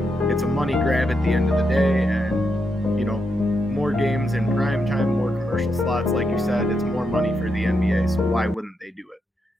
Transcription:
Already playing: double bass F1, upright piano F2 F3 D#4 G#4 C5, cello G#3, analog synth pad G#3 F4 D#5
0.20 upright piano F3 D#4 G#4
0.73 double bass D#2, upright piano D#2 F5, analog synth pad F#3 D#4, cello F#3
1.26 upright piano F#3 D#4 A#4
1.51 upright piano D#5
1.76 upright piano F#3 D#4 A#4 C#5
2.30 double bass G#1, upright piano G#2 C#5, cello G#3, analog synth pad G#3
2.85 upright piano G#3 D#4 G#4 C5
3.40 upright piano G#3 D#4 G#4
3.93 double bass A#1, upright piano A#2 F5, analog synth pad F4 C#5
4.47 upright piano G#3 C#4 F4
4.72 upright piano D#5
5.00 upright piano G#3 C#4 F4 C#5
5.52 double bass F1, upright piano F2 C5, cello G#3, analog synth pad D#5
5.79 upright piano A#4
6.05 upright piano G#3 D#4 F4 G#4
6.32 upright piano F#4
6.58 upright piano G#3 D#4 F4 G#4
7.13 double bass D#2, upright piano D#2 D#5, cello F#3, analog synth pad F#3
7.65 upright piano F#3 D#4 F4
7.92 upright piano C#5
8.17 cello F#3, upright piano F#3 D#4 F4 A#4

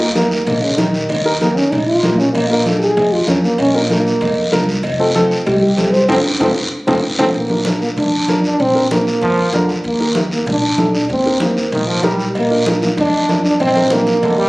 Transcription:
Already playing: upright bass D#2
0.00 french horn A#3
0.14 french horn A#3, upright piano D#4 G4 A#4, cowbell, high conga, short guiro
0.30 french horn A#3, short guiro
0.45 upright bass A#1, french horn A#3, cowbell, high conga, low conga, long guiro
0.62 french horn C#3
0.77 upright bass A#1, french horn D#3, upright piano D#4 G4 A#4, cowbell, high conga, short guiro
0.94 short guiro
1.09 upright bass D#2, cowbell, high conga, low conga, long guiro
1.25 upright piano D#4 G4 A#4
1.40 french horn A#3, upright piano D#4 G4 A#4, cowbell, high conga, short guiro
1.55 french horn C#4, short guiro
1.71 upright bass A#1, french horn D#4, cowbell, high conga, low conga, long guiro
1.86 french horn F4
2.03 upright bass A#1, upright piano D#4 G4 A#4, cowbell, high conga, low timbale, short guiro
2.19 french horn C#4, short guiro
2.33 upright bass A#1, french horn A#3, cowbell, high conga, long guiro
2.49 french horn A#3, upright piano D4 F4 A#4
2.66 upright piano D4 F4 A4, cowbell, high conga, short guiro
2.79 french horn G#4, short guiro
2.97 upright bass F2, cowbell, high conga, low conga, long guiro
3.13 french horn F4
3.28 upright bass F2, french horn C#4, upright piano D4 F4 A#4, cowbell, high conga, short guiro
3.44 french horn A#3, short guiro
3.58 upright bass A#1, french horn C#4, cowbell, high conga, long guiro
3.74 french horn A#3, upright piano D4 F4 A#4
3.90 french horn A#3, upright piano D4 F4 A#4, cowbell, high conga, short guiro
4.07 short guiro
4.21 upright bass F2, cowbell, high conga, low conga, long guiro
4.52 upright bass C2, upright piano D4 F4 A#4, cowbell, high conga, low conga, short guiro
4.69 short guiro
4.83 upright bass F1, cowbell, high conga, long guiro
4.99 upright piano C4 F4 A4
5.15 upright piano C4 F4 A4, cowbell, high conga, short guiro
5.31 short guiro
5.46 upright bass C2, french horn G4, cowbell, high conga, low conga, long guiro
5.62 french horn G4
5.77 upright bass C2, upright piano C4 F4 A4, cowbell, high conga, short guiro
5.92 french horn C5, short guiro
6.08 upright bass F2, french horn C4, upright piano D#4 F4 A4, low conga, high timbale, long guiro
6.40 upright bass F2, french horn C4, upright piano D#4 F4 A4, low conga, high timbale
6.87 upright bass F2, french horn C4, upright piano D#4 F4 A4, low conga, high timbale, long guiro
7.18 upright bass F2, french horn C4, upright piano D#4 F4 A4, low conga, high timbale, long guiro
7.34 upright bass A#1, french horn A#3, high conga, long guiro
7.49 upright piano D4 F4 A#4, high conga
7.65 upright piano D4 F4 A#4, high conga, short guiro
7.81 french horn A#3, short guiro
7.97 upright bass F2, french horn D4, low conga, long guiro
8.12 high conga
8.28 upright bass F2, upright piano D4 F4 A#4, high conga, short guiro
8.44 french horn D4, short guiro
8.60 upright bass A#1, french horn C4, high conga, low conga, long guiro
8.74 upright piano D4 F4 A#4
8.91 french horn A#3, upright piano D4 F4 A#4, high conga, short guiro
9.07 short guiro
9.21 upright bass F2, trombone F3, low conga, long guiro
9.37 high conga
9.52 upright bass F2, trombone D3, upright piano D4 F4 A#4, high conga, low conga, short guiro
9.69 short guiro
9.84 upright bass D#2, french horn A#3, high conga, long guiro
10.00 upright piano D#4 G4 A#4
10.15 upright piano D#4 G4 A#4, high conga, short guiro
10.31 french horn A#3, short guiro
10.46 upright bass A#1, french horn D4, low conga, long guiro
10.63 high conga
10.78 upright bass A#1, upright piano D#4 G4 A4, high conga, short guiro
10.95 french horn D4, short guiro
11.09 upright bass D#2, french horn C4, high conga, low conga, long guiro
11.26 upright piano D#4 G4 A#4
11.40 french horn A#3, upright piano D#4 G4 C5, high conga, short guiro
11.57 short guiro
11.72 upright bass A#1, trombone D#3, low conga, long guiro
11.87 trombone F3, high conga
12.03 upright bass A#1, trombone G3, upright piano D#4 G4 A#4, high conga, low conga, short guiro
12.19 short guiro
12.35 upright bass A#1, french horn A#3, cowbell, high conga, long guiro
12.50 upright piano D4 F4 A#4
12.66 upright piano D4 F4 A#4, high conga, short guiro
12.82 french horn A#3, high conga, short guiro
12.97 upright bass F2, french horn D4, cowbell, low conga, long guiro
13.15 high conga
13.28 upright bass F2, upright piano D4 F4 A#4, high conga, short guiro
13.45 french horn D4, short guiro
13.60 upright bass A#1, french horn C4, cowbell, high conga, long guiro
13.75 upright piano D4 F4 A#4, high conga
13.90 french horn A#3, upright piano D4 F4 A#4, high conga, short guiro
14.07 high conga, short guiro
14.22 upright bass F2, trombone D3, cowbell, low conga, long guiro
14.37 trombone G3, high conga

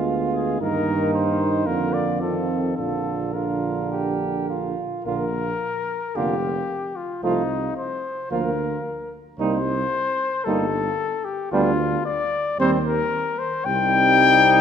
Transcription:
Already playing: tuba D2, trombone G#3, french horn B3, flugelhorn F4
0.34 trumpet G#4
0.61 tuba G2, trombone D#3, french horn A#3, flugelhorn D#4, trumpet A#4
1.14 trumpet C5
1.65 tuba F2, trombone D3, french horn A#3, flugelhorn F4, trumpet A#4
1.93 trumpet D5
2.20 trombone D#3, french horn C4, flugelhorn F4, trumpet A4
2.77 tuba A#1, trombone D3, french horn D4, flugelhorn F4, trumpet A4
3.34 trombone D3, french horn D4, flugelhorn F4, trumpet A#4
3.92 flugelhorn G4
4.49 flugelhorn F4
5.05 tuba A#1, trombone D3, french horn A#3, flugelhorn F4, trumpet A#4
6.16 tuba F1, trombone D3, french horn A#3, flugelhorn F4, trumpet G4
6.96 trumpet F4
7.23 tuba C2, trombone F3, french horn A3, trumpet D#4, flugelhorn F4
7.77 trumpet C5
8.31 tuba D2, trombone F3, french horn A#3, flugelhorn F4, trumpet A#4
9.39 tuba C2, trombone G3, french horn A#3, flugelhorn D#4, trumpet C5
10.45 tuba G1, trombone G3, french horn A#3, flugelhorn D#4, trumpet A4
11.25 trumpet G4
11.52 tuba D2, trombone G3, french horn B3, flugelhorn D4, trumpet F4
12.05 trumpet D5
12.59 tuba D#2, trombone G3, french horn C4, flugelhorn C4, trumpet C5
12.86 trumpet A#4
13.39 trumpet C5
13.65 tuba C2, trombone G3, french horn C4, flugelhorn D#4, trumpet G5

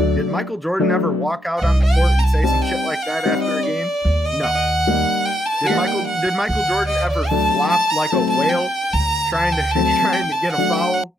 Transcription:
Already playing: upright bass D2, upright piano F#3, violin D5
0.00 upright piano A3 D4
0.80 upright piano F#3 A3 D4
1.57 violin F#5
1.62 upright bass C2, violin D#5
1.83 violin G5
2.19 violin A#5
2.24 violin A5
2.44 upright piano G3 C4 D#4, violin A5
2.64 violin G5
3.02 violin F#5
3.25 upright piano G3 C4 D#4
3.42 violin D#5
3.63 violin D5
4.05 upright bass D#2
4.25 violin D#5
4.43 violin F#5
4.55 violin D#5 F#5
4.87 upright piano G3 A#3 D#4
5.25 violin G5
5.46 violin A5
5.67 upright piano G3 A#3 D#4, violin F#5
5.87 violin G5
6.06 violin F#5
6.48 upright bass D2, violin F#5
6.87 violin D#5
7.08 violin D5
7.28 upright piano F#3 A3 D4, violin A5
7.70 violin A5
7.90 violin A#5
8.10 upright piano F#3 A3 C4, violin A5
8.30 violin A5
8.50 violin G5
8.93 upright bass D2, violin A#5
9.34 violin A5
9.52 violin G5
9.71 upright piano F#3, violin A5
9.76 upright piano A3 C4
10.13 violin G5
10.32 violin A5
10.52 violin F#5
10.58 upright piano F#3 A3 D4
10.73 violin G5
10.93 violin F#5

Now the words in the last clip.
Did Michael Jordan ever walk out on the court and say some shit like that after a game? No. Did Here- Michael did Michael Jordan ever flop like a whale trying to trying to get a foul?